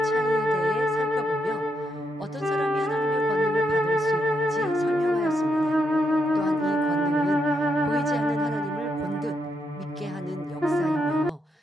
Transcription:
Already playing: D3 A4
0.25 D3
2.40 G4
2.90 A4
4.67 F4
5.27 D#4
6.61 D4
10.62 D#4 F4
10.70 F4
10.77 D#4
10.96 D4
11.10 D#4
11.23 F4

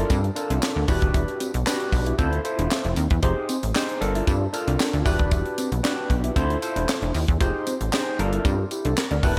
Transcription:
Already playing: D4 F4 A4 A#4
0.10 G2 C4, kick, closed hi-hat, tambourine
0.24 muted clean electric guitar stroke, closed hi-hat
0.36 D4 F4 A4 A#4, closed hi-hat, tambourine
0.50 C2 D4, closed hi-hat
0.62 snare, clap, tambourine
0.76 D2 D4
0.88 E1 D4 E4 F#4 G4 B4, kick, open hi-hat, tambourine
1.02 D#1, kick, closed hi-hat
1.14 E1 E4, kick, closed hi-hat, tambourine
1.28 muted clean electric guitar stroke, closed hi-hat
1.40 C4, closed hi-hat, tambourine
1.54 B1, closed hi-hat
1.66 D4 F#4 G4 B4, snare, clap, tambourine
1.80 closed hi-hat
1.92 B1, muted clean electric guitar stroke, kick, open hi-hat, tambourine
2.06 E4, closed hi-hat
2.18 D2 C4 E4 F4 A4 C5, kick, closed hi-hat, tambourine
2.33 muted clean electric guitar stroke, closed hi-hat
2.44 E4 F4 A4 C5, closed hi-hat, tambourine
2.59 E1 D4, closed hi-hat
2.71 muted clean electric guitar stroke, snare, clap, tambourine
2.84 F1 E4, closed hi-hat
2.96 D#2 C4, closed hi-hat, tambourine
3.10 E2, kick, closed hi-hat
3.22 F1 D#4 F4 G4 G#4 C5, kick, closed hi-hat
3.37 muted clean electric guitar stroke
3.49 C4, closed hi-hat, tambourine
3.63 A1, closed hi-hat
3.74 D4 D#4 G4 G#4 C5, snare, clap, tambourine
3.89 closed hi-hat
4.00 G1 D4 F4 A4 A#4, muted clean electric guitar stroke, closed hi-hat
4.15 E4, closed hi-hat
4.27 G2 C4, kick, closed hi-hat, tambourine
4.41 muted clean electric guitar stroke
4.53 D4 F4 A4 A#4, closed hi-hat, tambourine
4.67 C2 D4, closed hi-hat
4.79 muted clean electric guitar stroke, snare, clap, tambourine
4.93 D2 D4, closed hi-hat
5.05 E1 D4 E4 F#4 G4 B4, kick, open hi-hat, tambourine
5.19 D#1, kick, closed hi-hat
5.31 E1 E4, kick, closed hi-hat, tambourine
5.46 muted clean electric guitar stroke, closed hi-hat
5.58 C4, closed hi-hat, tambourine
5.72 B1, closed hi-hat
5.83 D4 F#4 G4 B4, snare, clap, tambourine
6.10 B1, muted clean electric guitar stroke, kick, closed hi-hat
6.24 E4, closed hi-hat
6.36 D2 C4 E4 F4 A4 C5, kick, closed hi-hat, tambourine
6.50 muted clean electric guitar stroke, closed hi-hat
6.62 E4 F4 A4 C5, closed hi-hat, tambourine
6.76 E1 D4, closed hi-hat
6.88 muted clean electric guitar stroke, snare, clap, tambourine
7.02 F1 D4, closed hi-hat
7.14 D#2 E4, open hi-hat, tambourine
7.28 E2, kick, closed hi-hat
7.40 F1 D#4 F4 G4 G#4 C5, kick, closed hi-hat, tambourine
7.55 muted clean electric guitar stroke
7.67 C4, closed hi-hat, tambourine
7.81 A1, closed hi-hat
7.92 D4 D#4 G4 G#4 C5, snare, clap, tambourine
8.19 G1 D4 F4 A4 A#4, muted clean electric guitar stroke, closed hi-hat
8.33 E4, closed hi-hat
8.45 G2 C4, kick, closed hi-hat, tambourine
8.59 muted clean electric guitar stroke
8.71 E4 G4, closed hi-hat, tambourine
8.85 C2 D4 F4 A4, closed hi-hat
8.97 G4 A#4, muted clean electric guitar stroke, snare, clap, tambourine
9.11 D2 D4 A#4 D5, closed hi-hat
9.23 E1 D4 E4 F#4 G4 B4, kick, open hi-hat, tambourine

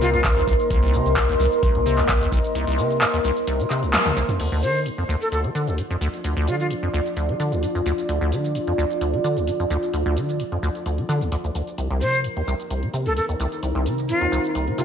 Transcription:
Already playing: C2 A#4 D#5 C6
0.01 C3 F4, open hi-hat, cabasa
0.14 C2 F4, closed hi-hat, cabasa
0.24 C2 G2, kick, clap, closed hi-hat, cabasa
0.37 D#2, closed hi-hat, cabasa
0.47 C2, kick, open hi-hat, cabasa
0.60 closed hi-hat, cabasa
0.70 C2, kick, closed hi-hat, cabasa
0.83 C2, closed hi-hat
0.94 C3, open hi-hat, cabasa
1.06 C2, closed hi-hat, cabasa
1.17 G2, kick, clap, closed hi-hat, cabasa
1.29 D#2, closed hi-hat
1.40 C2, open hi-hat, cabasa
1.52 closed hi-hat, cabasa
1.63 C2, kick, closed hi-hat, cabasa
1.75 C2 C3, closed hi-hat
1.86 C3, open hi-hat, cabasa
1.98 C2, clap, closed hi-hat, cabasa
2.09 C2 G2, kick, clap, closed hi-hat, cabasa
2.21 D#2, closed hi-hat, cabasa
2.32 C2, kick, open hi-hat, cabasa
2.44 closed hi-hat, cabasa
2.55 C2, closed hi-hat, cabasa
2.67 C2, closed hi-hat, cabasa
2.78 C3, open hi-hat, cabasa
2.91 closed hi-hat, cabasa
3.01 G2, clap, closed hi-hat, cabasa
3.14 D#2, closed hi-hat, cabasa
3.24 C2, open hi-hat, cabasa
3.37 closed hi-hat, cabasa
3.47 C2, closed hi-hat, cabasa
3.60 C3, closed hi-hat, cabasa
3.70 C3, clap, open hi-hat, cabasa
3.83 C2, closed hi-hat, cabasa
3.93 G2, snare, clap, closed hi-hat, cabasa
4.06 D#2, closed hi-hat, high tom, cabasa
4.17 C2, open hi-hat, cabasa
4.29 closed hi-hat, mid tom, cabasa
4.40 D2 F4 D5, closed hi-hat, crash, cabasa
4.52 D2 D5, closed hi-hat
4.63 D3 C5, closed hi-hat, cabasa
4.75 closed hi-hat, cabasa
4.86 A2, closed hi-hat, cabasa
4.98 F2, closed hi-hat
5.09 D2, cabasa
5.21 A4, closed hi-hat, cabasa
5.32 D2 A4, closed hi-hat, cabasa
5.44 D3, closed hi-hat
5.55 D3, closed hi-hat, cabasa
5.67 D2, closed hi-hat, cabasa
5.78 A2, closed hi-hat, cabasa
5.90 F2, closed hi-hat, cabasa
6.01 D2, closed hi-hat, cabasa
6.14 closed hi-hat, cabasa
6.24 D2, closed hi-hat, cabasa
6.37 D2, closed hi-hat
6.47 D3 F4, closed hi-hat, cabasa
6.60 F4, closed hi-hat, cabasa
6.70 A2, closed hi-hat, cabasa
6.83 F2, closed hi-hat
6.94 D2, cabasa
7.06 closed hi-hat, cabasa
7.17 D2, closed hi-hat, cabasa
7.29 D3, closed hi-hat
7.40 D3, closed hi-hat, cabasa
7.52 D2, closed hi-hat, cabasa
7.63 A2, closed hi-hat, cabasa
7.75 F2, closed hi-hat, cabasa
7.86 D2, closed hi-hat, cabasa
7.98 closed hi-hat, cabasa
8.09 D2, closed hi-hat, cabasa
8.21 D2, closed hi-hat
8.32 D3, closed hi-hat, cabasa
8.44 closed hi-hat, cabasa
8.55 A2, closed hi-hat, cabasa
8.67 F2, closed hi-hat
8.78 D2, cabasa
8.90 closed hi-hat, cabasa
9.01 D2, closed hi-hat, cabasa
9.13 D3, closed hi-hat
9.24 D3, closed hi-hat, cabasa
9.37 D2, closed hi-hat, cabasa
9.47 A2, closed hi-hat, cabasa
9.60 F2, closed hi-hat, cabasa
9.70 D2, closed hi-hat, cabasa
9.83 closed hi-hat, cabasa
9.93 D2, closed hi-hat, cabasa
10.06 D2, closed hi-hat
10.17 D3, closed hi-hat, cabasa
10.29 closed hi-hat, cabasa
10.40 A2, closed hi-hat, cabasa
10.52 F2, closed hi-hat
10.63 D2, cabasa
10.75 closed hi-hat, cabasa
10.86 D2, closed hi-hat, cabasa
10.98 D3, closed hi-hat
11.09 D3, closed hi-hat, cabasa
11.21 D2, closed hi-hat, cabasa
11.32 D2, closed hi-hat, cabasa
11.44 D2, closed hi-hat, cabasa
11.55 D2, closed hi-hat, cabasa
11.67 closed hi-hat, cabasa
11.78 C2 D#4 A#4, closed hi-hat, cabasa
11.90 C2, closed hi-hat
12.01 C3 C5, closed hi-hat, cabasa
12.10 A#5, closed hi-hat
12.14 cabasa
12.24 G2 C5, closed hi-hat, cabasa
12.37 D#2, closed hi-hat
12.47 C2, cabasa
12.60 closed hi-hat, cabasa
12.70 C2, closed hi-hat, cabasa
12.83 C3, closed hi-hat
12.94 C3, closed hi-hat, cabasa
13.06 C2 A4, closed hi-hat, cabasa
13.17 G2 A4, closed hi-hat, cabasa
13.29 D#2, closed hi-hat, cabasa
13.40 C2, closed hi-hat, cabasa
13.52 closed hi-hat, cabasa
13.63 C2, closed hi-hat, cabasa
13.75 C2, closed hi-hat
13.86 C3, closed hi-hat, cabasa
13.98 closed hi-hat, cabasa
14.09 G2 F4, closed hi-hat, cabasa
14.21 D#2, closed hi-hat
14.32 C2, cabasa
14.44 closed hi-hat, cabasa
14.55 C2, closed hi-hat, cabasa
14.67 C3, closed hi-hat
14.78 C3 F4, closed hi-hat, cabasa

